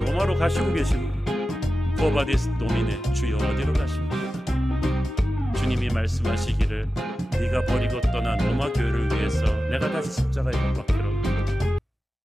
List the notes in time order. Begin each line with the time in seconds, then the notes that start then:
Already playing: G1
0.07 C3 C5, closed hi-hat
0.20 F1 G#4, closed hi-hat, low conga
0.43 F2 C3
0.55 F3 G#3 C4 F4 G#4 C5, closed hi-hat
0.77 G1 F2 C3 D#4, closed hi-hat
0.91 F4, kick, cross-stick, closed hi-hat
1.14 F2 C3
1.26 F3 G#3 C4 F4 G#4 C5, closed hi-hat, high conga, low conga
1.49 F2 C3 D#4, closed hi-hat, high conga
1.62 F1, closed hi-hat, low conga
1.85 F2 C3
1.98 G#1 F3 G#3 C4 F4 G#4 C5, closed hi-hat
2.20 F2 C3 G#4 C5, muted clean electric guitar stroke, closed hi-hat
2.33 A#1, kick, cross-stick, closed hi-hat
2.56 F2 C3
2.68 A#1 F3 G#3 C4 F4 G#4 C5, closed hi-hat, high conga
2.91 F2 C3, muted clean electric guitar stroke, closed hi-hat
3.04 C2, closed hi-hat, low conga
3.26 C3
3.39 D#3 G3 C4 D#4 G4 C5, closed hi-hat
3.62 D#2 C3 G4, closed hi-hat
3.75 D#4, kick, cross-stick, closed hi-hat
3.97 C3
4.11 D#3 G3 C4 D#4 G4 C5, open hi-hat, high conga, low conga
4.33 C3, closed hi-hat, high conga
4.47 C2 C4, closed hi-hat, low conga
4.70 C3 D#4
4.82 C2 D#3 G3 C4 D#4 G4 C5, closed hi-hat, high conga
5.04 C3 G4 C5, muted clean electric guitar stroke, closed hi-hat
5.17 G1, kick, cross-stick, closed hi-hat, high conga
5.40 C3
5.53 G1 D#3 G3 C4 D#4 G4 C5, open hi-hat
5.75 C3, cross-stick, closed hi-hat, high conga
5.89 F1, closed hi-hat, low conga
6.12 F2 C3
6.25 F3 G#3 C4 F4 G#4 C5, closed hi-hat
6.47 G1 F2 C3, closed hi-hat
6.61 kick, cross-stick, closed hi-hat
6.83 F2 C3
6.96 F3 G#3 C4 F4 G#4 C5, closed hi-hat, high conga, low conga
7.18 F2 C3, closed hi-hat, high conga
7.32 F1 C5, closed hi-hat, low conga
7.55 F2 C3
7.67 G#1 F3 G#3 C4 F4 G#4 C5 D#5, closed hi-hat
7.90 F2 C3 G#4 C5, muted clean electric guitar stroke, closed hi-hat
8.03 A#1 F5, kick, cross-stick, closed hi-hat
8.26 F2 C3
8.39 A#1 F3 G#3 C4 F4 G#4 C5 D#5, closed hi-hat, high conga
8.61 F2 C3 G#4, muted clean electric guitar stroke, closed hi-hat
8.75 C2 G4, closed hi-hat, low conga
8.97 C3
9.10 D#3 G3 C4 D#4 G4 A#4 C5, closed hi-hat
9.33 D#2 C3 C5, closed hi-hat
9.46 kick, cross-stick, closed hi-hat
9.68 C3
9.81 D#3 G3 C4 D#4 G4 C5, closed hi-hat, high conga, low conga
10.04 C3, closed hi-hat, high conga
10.17 C2, closed hi-hat, low conga
10.40 C3
10.52 C2 D#3 G3 C4 D#4 G4 C5, closed hi-hat
10.75 C3 G4 C5, muted clean electric guitar stroke, closed hi-hat
10.88 G1 F4, kick, cross-stick, closed hi-hat
11.12 C3
11.23 G1 D#3 G3 C4 D#4 G4 C5, closed hi-hat, high conga
11.47 C3, muted clean electric guitar stroke, cross-stick, closed hi-hat
11.60 F1 G#4, closed hi-hat, low conga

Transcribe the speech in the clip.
로마로 가시고 계시는 Quo Vadis Domine 주여 어디로 가시나이까? 주님이 말씀하시기를 네가 버리고 떠난 로마 교회를 위해서 내가 다시 십자가에 못 박히러 간다.